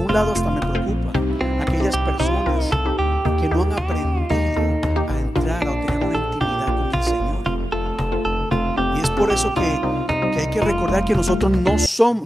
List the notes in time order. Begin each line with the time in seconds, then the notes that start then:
0.09 F1 A3 C4 F4, cajon bass
0.35 F1 A3 C4 F4
0.49 cajon slap
0.62 F1, cajon bass, cajon slap
0.75 A3 C4 F4, cajon slap
0.88 A#1, cajon slap
1.01 cajon slap
1.14 C2 C4 D#4 G4, cajon bass
1.28 cajon slap
1.41 C2 C4 D#4 F4
1.54 cajon slap
1.67 C2, cajon bass, cajon slap
1.80 C4 D#4 G4, cajon slap
1.93 C2 G4, cajon slap
2.06 cajon slap
2.20 C2 C4 D#4 F4 G4, cajon bass
2.46 C2 C4 D#4 A#4
2.59 cajon slap
2.72 C2 A4, cajon bass, cajon slap
2.85 C4 D#4 G4, cajon slap
2.99 D2 G4, cajon slap
3.12 cajon slap
3.25 D#2 A#3 D#4 G4, cajon bass
3.51 D#2 A#3 D#4 G4
3.65 cajon slap
3.77 D#2 G4, cajon bass, cajon slap
3.91 A#3 D#4 G4, cajon slap
4.04 D#2, cajon slap
4.17 F4, cajon slap
4.30 D#2 A#3 D#4 G4, cajon bass
4.43 cajon slap
4.56 D#2 A#3 D#4 A4
4.70 cajon slap
4.83 D#2, cajon bass, cajon slap
4.96 A#3 D#4 G4, cajon slap
5.09 A1, cajon slap
5.22 cajon slap
5.35 A#1 A#3 D4 F4, cajon bass
5.49 cajon slap
5.62 A#1 A#3 D4 F4
5.75 cajon slap
5.88 A#1, cajon bass, cajon slap
6.01 A#3 D4 G4, cajon slap
6.14 A#1 A4
6.27 cajon slap
6.41 A#1 A#3 D4 F4 G4, cajon bass
6.67 A#1 A#3 D4 F4, cajon slap
6.93 A#1 F4, cajon bass, cajon slap
7.06 A#3 D4 F4, cajon slap
7.20 G1, cajon slap
7.33 cajon slap
7.46 F1 A3 C4 F4, cajon bass
7.59 cajon slap
7.72 F1 A3 C4 F4 A4, cajon slap
7.86 cajon slap
7.99 F1, cajon bass, cajon slap
8.12 A3 C4 F4
8.25 F1 A4, cajon slap
8.38 cajon slap
8.51 F1 A3 C4 F4, cajon bass
8.64 cajon slap
8.77 F1 A3 C4 F4 G4, cajon slap
8.91 cajon slap
9.04 F1 A4, cajon bass, cajon slap
9.17 A3 C4 F4
9.30 A#1 G4, cajon slap
9.43 cajon slap
9.56 C2 G3 C4 D#4 F4, cajon bass
9.83 C2 G3 C4 D#4, cajon slap
9.96 cajon slap
10.09 C2 D#4, cajon bass, cajon slap
10.22 G3 C4 D#4, cajon slap
10.35 C2, cajon slap
10.62 F1 G3 A3 F4, cajon bass, cajon slap
10.88 F1 G3 A3 F4, cajon slap
11.01 cajon slap
11.14 F1, cajon bass, cajon slap
11.27 G3 A3 F4, cajon slap
11.41 C2, cajon slap
11.54 cajon slap
11.67 D2 D3 A3 D4 F4 A4, cajon bass
11.80 cajon slap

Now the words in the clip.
un lado hasta me preocupa, aquellas personas que no han aprendido a entrar, a obtener una intimidad con el Señor. Y es por eso que, que hay que recordar que nosotros no somos,